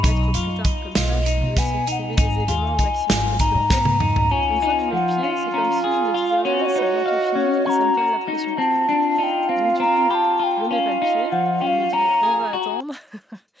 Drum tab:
HH |x-x-x-x-x-x-x-|x-x-x-x-x-----|--------------|--------------|
SD |------o---o---|------o---o---|--------------|--------------|
T1 |--------------|-----------o--|--------------|--------------|
T2 |--------------|------------o-|--------------|--------------|
FT |--------------|-------------o|--------------|--------------|
BD |o---o-----o---|o---o---o-o---|--------------|--------------|

HH |--------------|--------------|
SD |--------------|--------------|
T1 |--------------|--------------|
T2 |--------------|--------------|
FT |--------------|--------------|
BD |--------------|--------------|